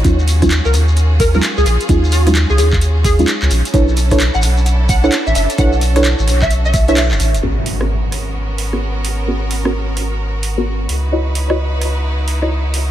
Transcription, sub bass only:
X:1
M:4/4
L:1/16
Q:"Swing 16ths" 1/4=130
K:G#m
V:1 name="Sub bass" clef=bass
D,,4- D,, C,, D,,6 z C,, A,,, z | D,,4- D,, C,, D,,6 z C,, A,,, z | B,,,4- B,,, =A,,, B,,,6 z A,,, F,,, z | B,,,4- B,,, =A,,, B,,,6- B,,, F,,, A,,, F,,, |
G,,,16- | G,,,12- G,,,2 C,,2- | C,,16 |]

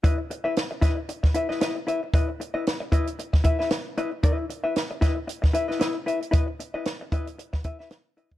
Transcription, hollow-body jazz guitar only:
X:1
M:4/4
L:1/16
Q:"Swing 16ths" 1/4=114
K:Bmix
V:1 name="Hollow-body jazz guitar"
[EBd] z2 [EBe] z2 [EBd] z3 [EBe] [EBd] [EBd] z [EBe] z | [EBd] z2 [EBd] z2 [EBd] z3 [EBe] [EBe] z2 [EBd] z | [EBd]2 z [EBe] z2 [EBd] z3 [EBe] [EBd] [EBd] z [EBe] z | [EBd] z2 [EBd] z2 [EBd] z3 [EBe] [EBe] z2 [EBd] z |]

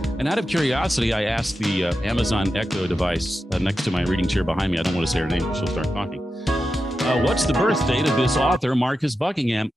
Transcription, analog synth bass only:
X:1
M:4/4
L:1/16
Q:"Swing 16ths" 1/4=112
K:C#dor
V:1 name="Analog synth bass" clef=bass
B,,,2 z B,,, B,,, B,,, z G,,, B,,, B,,,2 z3 B,,, ^B,,, | C,,2 z E,, E,, E,, z E,, z2 G,,2 z C, B,,,2- | B,,,2 z B,,, B,,, B,,, z G,,, G,,, G,, z G,, z4 | C,,2 z E,, E,, E,, z E,, z2 G,,2 z C, B,,,2 |]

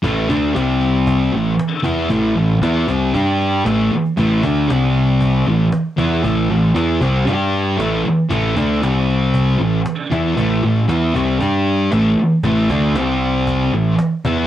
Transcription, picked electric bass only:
X:1
M:4/4
L:1/8
Q:1/4=116
K:Am
V:1 name="Picked electric bass" clef=bass
A,,, D,, C,,3 A,,, z E,, | A,,, A,,, E,, C,, G,,2 A,,, z | A,,, D,, C,,3 A,,, z E,, | A,,, A,,, E,, C,, G,,2 A,,, z |
A,,, D,, C,,3 A,,, z E,, | A,,, A,,, E,, C,, G,,2 A,,, z | A,,, D,, C,,3 A,,, z E,, |]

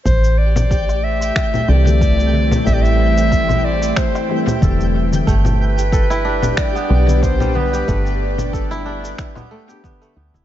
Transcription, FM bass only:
X:1
M:4/4
L:1/16
Q:"Swing 16ths" 1/4=92
K:Am
V:1 name="FM bass" clef=bass
A,,,8 z2 C,,6 | A,,,8 z4 E,,,4 | G,,,8 z2 B,,,6 | G,,,8 z6 D,, D,,, |]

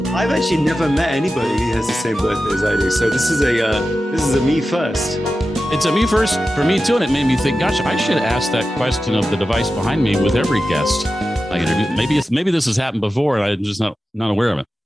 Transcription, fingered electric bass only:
X:1
M:4/4
L:1/16
Q:1/4=98
K:F#
V:1 name="Fingered electric bass" clef=bass
B,,,3 C,, B,,,2 z3 B,, z A,, B,, z G,,, F,,, | G,,,3 B,,, D,,2 z2 G,,,2 z G,,, G,,,2 z2 | F,,,3 G,,, F,,,2 z3 F,, z E,, F,, z F,,, B,,, | =D,,3 F,, =A,,2 z3 =D, z B,, D, z G,,, F,,, |
G,,,3 A,,, G,,,2 z3 G,, z F,, G,, z G,,, ^B,,, |]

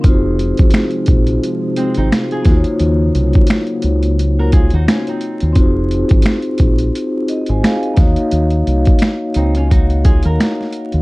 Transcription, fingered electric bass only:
X:1
M:4/4
L:1/16
Q:"Swing 16ths" 1/4=87
K:Ebdor
V:1 name="Fingered electric bass" clef=bass
F,,,3 A,,, z2 B,,,2 z3 A,,, z2 E,, z | E,,2 C,, z3 D,,4- D,, E,, z3 E,, | F,,,3 A,,, z2 B,,,2 z3 A,,, z2 E,, z | E,,2 C,, z3 D,,4- D,, E,, z3 E,, |]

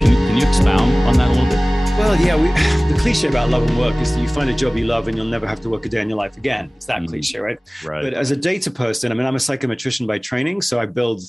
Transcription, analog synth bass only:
X:1
M:4/4
L:1/8
Q:1/4=83
K:Gb
V:1 name="Analog synth bass" clef=bass
z G,,,2 D,, G,,,3 D,, | E,,, E,,,2 B,,, E,,,4 | z G,,,2 D,, G,,, G,,3 |]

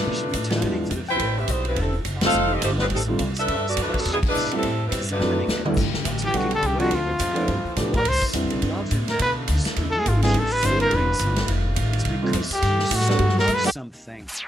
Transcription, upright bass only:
X:1
M:4/4
L:1/8
Q:"Swing" 1/4=210
K:G
V:1 name="Upright bass" clef=bass
B,,2 A,,2 E,,2 =F,,2 | A,,,2 B,,,2 E,,,2 F,,,2 | =F,,,2 G,,,2 A,,,2 C,,2 | G,,2 F,,2 E,,2 B,,2 |
A,,2 G,,2 F,,2 E,,2 | G,,, z A,,,2 B,,,2 C,,2 | D,,2 =F,,2 G,, z A,,2 | C,, z (3E,, C,, B,,, G,,2 A,,2 |
B,,2 D,, z E,,2 ^G,,,2 | A,,,2 G,,,2 E,,,2 G,,,2 | =F,,,2 A,,,2 C,,2 =F,, z | G,,2 A,,2 G,,2 F,,2 |]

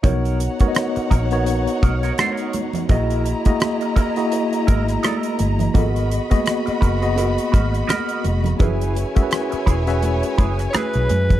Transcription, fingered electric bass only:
X:1
M:4/4
L:1/16
Q:"Swing 16ths" 1/4=84
K:B
V:1 name="Fingered electric bass" clef=bass
B,,,3 z3 A,,,4 B,,,2 z4 | A,,,3 z6 z G,,,2 z2 =G,,,2 | G,,,3 z3 F,,,4 G,,,2 z2 ^E,,,2 | F,,,3 z3 E,,,4 F,,,2 z B,,, F,,2 |]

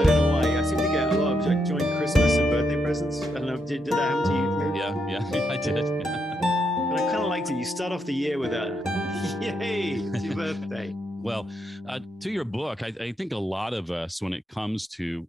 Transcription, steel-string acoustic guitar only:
X:1
M:6/8
L:1/8
Q:3/8=54
K:Gm
V:1 name="Steel-string acoustic guitar"
d e e2 z d | d4 z B- | B3 d2 g | a4 z2 |
g6- | g6 |]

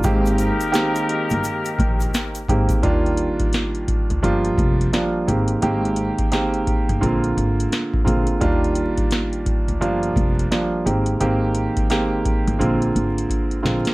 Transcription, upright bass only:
X:1
M:4/4
L:1/16
Q:"Swing 16ths" 1/4=86
K:Eb
V:1 name="Upright bass" clef=bass
A,,,3 z4 G,,, z2 B,,,2 z2 A,,, z | E,,3 z4 D,, G,,,2 F,,,2 z2 A,,,2 | A,,,3 z4 G,,, B,,,2 A,,,2 z2 B,,, z | E,,3 z4 D,, G,,,2 F,,,2 z2 A,,,2 |
A,,,3 z4 G,,, B,,,2 A,,,2 z2 B,,, z |]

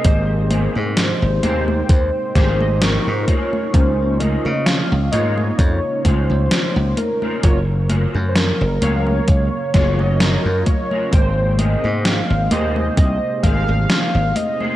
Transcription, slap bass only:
X:1
M:4/4
L:1/16
Q:"Swing 16ths" 1/4=65
K:Ab
V:1 name="Slap bass" clef=bass
A,,,3 A,,2 A,,, E,,2 E,, z A,,,3 A,, z2 | D,,3 D,2 D,, A,,2 F,, z D,, D,, z D,, z2 | _G,,,3 _G,,2 G,,, D,,2 D,, z G,,,3 G,, z2 | A,,,3 A,,2 A,,, E,,2 C,, z A,,, A,,, z A,,, z2 |]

